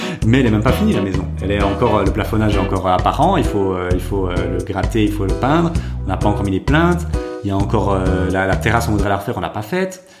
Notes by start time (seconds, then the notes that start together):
0.01 F#3 B3 D#4 F#4
0.22 B1, kick, cabasa
0.45 F#4 B4, cross-stick
0.67 E2 F#3 B3 D#4 F#4 B4, kick, closed hi-hat, cabasa
0.71 F#4
0.92 F#3 B3 D#4 F#4, cabasa
1.14 D#2, kick, cross-stick
1.38 cabasa
1.59 F#3 B3 D#4 F#4 B4, kick, open hi-hat, cabasa
1.86 F#3 B3 D#4 F#4
2.06 E1, kick, hi-hat pedal, cabasa
2.52 F#1 G3 B3 E4 G4 B4, kick, closed hi-hat, cabasa
2.76 cabasa
2.99 G1, kick, cross-stick
3.22 cabasa
3.44 E4 G4 B4, kick, closed hi-hat, cabasa
3.91 E1, kick, cabasa
4.14 G4 B4
4.36 A1 E4 G4 B4, kick, closed hi-hat, cabasa
4.60 cabasa
4.83 G1, kick, cross-stick
5.07 cabasa
5.28 E4 G4 B4, kick, open hi-hat, cabasa
5.75 B1, kick, hi-hat pedal, cabasa
6.21 C2 D#4 F#4 B4, kick, closed hi-hat, cabasa
6.45 cabasa
6.68 D#2, kick, cross-stick
6.92 cabasa
7.13 D#4 F#4 B4, kick, open hi-hat, cabasa
7.59 B1, kick, hi-hat pedal, cabasa
7.83 F#4 B4
8.05 E2 D#4 F#4 B4, kick, open hi-hat, cabasa
8.30 cabasa
8.52 D#2, kick, cross-stick, hi-hat pedal
8.76 cabasa
8.98 D#4 F#4 B4, kick, open hi-hat, cabasa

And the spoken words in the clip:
Mais elle est même pas finie la maison. Elle est encore le plafonnage est encore apparent. Il faut il faut le gratter, il faut le peindre. On n'a pas encore mis les plaintes. Il y a encore la, la, terrasse, on voudrait la refaire, on l'a pas faite.